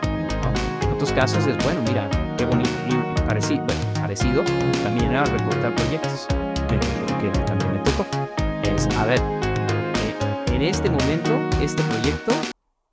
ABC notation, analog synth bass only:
X:1
M:4/4
L:1/16
Q:1/4=115
K:Abmix
V:1 name="Analog synth bass" clef=bass
A,,, z A,,, A,,, A,,, z A,, z A,,, z A,, z A,,, z A,, z | E,, z E,, E,, E,, z E, z E,, z E, z E,, z E, z | D,, z D,, D,, D,, z D, z D,, z D, z D,, z D, z | D,, z D,, D,, D,, z D, z D,, z D, z D,, z D, z |
A,,, z A,,, A,,, A,,, z A,, z A,,, z A,, z A,,, z A,, z | E,, z E,, E,, E,, z E, z E,, z E, z E,, z E, z |]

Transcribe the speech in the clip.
¿no? En otros casos es, bueno, mira, qué bonito, y parecido, parecido, también era recortar proyectos, me tocó, que también me tocó. Es, a ver, eh, en este momento, este proyecto